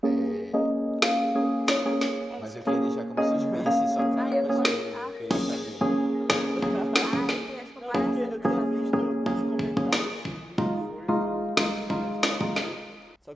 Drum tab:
CC |----------------|----------------|x---------------|----------------|
SD |------o---o-o---|------------o---|------o---o-o---|------------o---|
BD |----------------|----------------|o-------o--o----|o-------o-oo--o-|

CC |----------------|
SD |------o---o-o---|
BD |o-------o--o----|